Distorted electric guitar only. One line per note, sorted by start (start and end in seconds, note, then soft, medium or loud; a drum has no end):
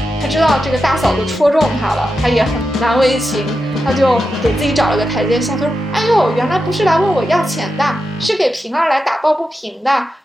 0.00 0.46 G#2 loud
0.48 1.03 F#2 loud
1.04 1.32 F#3 loud
1.33 muted distorted electric guitar stroke medium
1.61 2.17 G#2 loud
2.16 2.45 D#3 loud
2.45 3.87 D3 loud
3.87 4.44 F#3 loud
4.43 8.21 G#2 loud
4.43 8.23 D#3 medium
4.47 8.24 G#3 loud